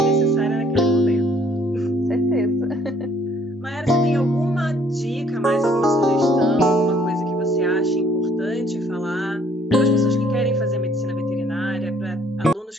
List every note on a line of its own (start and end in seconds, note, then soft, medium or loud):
0.00 0.76 D#3 medium
0.00 0.76 A#3 medium
0.00 0.76 C#4 medium
0.00 0.76 G4 medium
0.75 3.83 G#2 medium
0.75 3.84 G#3 medium
0.75 3.84 C4 medium
0.75 3.85 F4 medium
3.87 6.56 C#3 medium
3.87 5.40 A#3 medium
3.87 5.41 D#4 medium
3.87 5.41 F4 medium
5.44 5.62 G#4 medium
5.44 5.62 C#5 medium
5.64 5.82 F4 medium
5.64 5.82 A#4 medium
5.83 6.02 D#4 medium
5.83 6.01 G#4 medium
6.03 6.21 C#4 medium
6.03 6.21 G4 medium
6.22 6.40 C4 medium
6.22 6.40 F4 medium
6.41 6.78 A#3 medium
6.41 6.59 D#4 medium
6.59 9.67 F3 medium
6.59 9.68 D#4 medium
6.59 9.68 F#4 medium
6.59 9.69 A4 medium
9.71 12.40 A#2 medium
9.71 12.41 G#3 medium
9.71 12.41 C#4 medium
9.71 12.42 C5 medium
12.45 12.53 D#3 medium
12.45 12.53 A#3 medium
12.45 12.51 F4 medium
12.45 12.53 C#5 medium